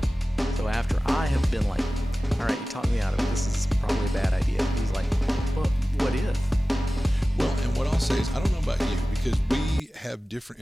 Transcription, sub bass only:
\new Staff \with { instrumentName = "Sub bass" } { \clef bass \time 4/4 \key fis \minor \tempo 4 = 171 e,,2.~ e,,8 cis,8 | e,,2~ e,,16 gis,,8. r4 | fis,,2.~ fis,,8 e,,8 | fis,,2 e,,8 fis,,4. |
fis,,2.~ fis,,8 e,,8 | fis,,2~ fis,,8 a,,4 e,,8 | e,,2.~ e,,8 cis,8 | }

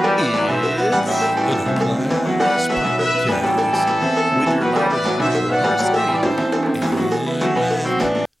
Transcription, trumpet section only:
\new Staff \with { instrumentName = "Trumpet section" } { \time 4/4 \key e \minor \tempo 4 = 204 <g' b'>8 <b' d''>4 <c'' e''>4 <d'' fis''>8 <b' fis''>8 <c'' e''>8~ | <c'' e''>8 <fis' a'>2 r4. | <b' fis''>4 <b' e''>4 <b' e''>4 <g' b'>8 <e' a'>8~ | <e' a'>2.~ <e' a'>8 <g' b'>8~ |
<g' b'>8 <b' d''>4 <c'' e''>4 <d'' fis''>4. | \tuplet 3/2 { <c'' e''>4 <b' d''>8 } <a' c''>4. r4. | r1 | }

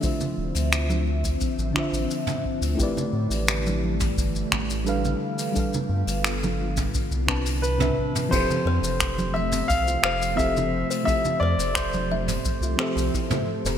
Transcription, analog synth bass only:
\new Staff \with { instrumentName = "Analog synth bass" } { \clef bass \time 4/4 \key f \lydian \tempo 4 = 87 r8 d,,16 d,4~ d,16 r16 a,,16 r16 a,,16 r8. d,16 | a,,16 r16 a,16 a,,4~ a,,16 g,,8 a,,4 r8 | r8 g,16 g,,4~ g,,16 r16 c,4~ c,16 r8 | f,,16 r16 f,16 f,,4~ f,,16 c,8 f,,4~ f,,16 r16 |
r8 f,16 f,,4~ f,,16 r16 c,16 r16 c,16 r8. f,,16 | }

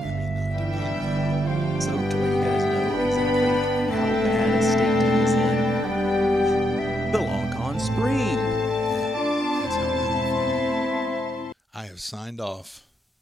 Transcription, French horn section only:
\new Staff \with { instrumentName = "French horn section" } { \time 4/4 \key a \minor \tempo 4 = 62 r8 e'4 f'8 g'4 b'4 | a'2 g'4. r8 | a'4. d''8 c''2 | }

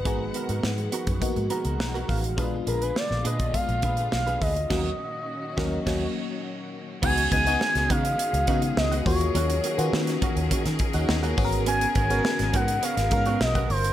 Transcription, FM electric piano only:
\new Staff \with { instrumentName = "FM electric piano" } { \time 4/4 \key ees \minor \tempo 4 = 103 << { r2 r8 bes''8 ges''8 f''8 | r1 | r1 | r1 |
r2 r8. ees'16 <ees' ges'>16 <ges' bes'>8 r16 | r1 | } \\ { <aes ces' ees' aes'>4. r8 <bes ces' ees' ges'>4. r8 | <aes ces' d' f'>4. r8 <aes ces' d' f'>4. r8 | <ges bes des'>8 r4 <ges bes des'>8 <ges bes des'>8 r4. | <aes ces' ees' ges'>8 r16 <aes ces' ees' ges'>4~ <aes ces' ees' ges'>16 r8 <aes ces' ees' ges'>4 <bes des' f' ges'>8~ |
<bes des' f' ges'>8 r16 <bes des' f' ges'>4~ <bes des' f' ges'>16 r4. <ces' des' ges' aes' bes'>8~ | <ces' des' ges' aes' bes'>8 r16 <ces' des' ges' bes'>4~ <ces' des' ges' bes'>16 r8 <ces' des' ges' bes'>4~ <ces' des' ges' bes'>16 r16 | } >> }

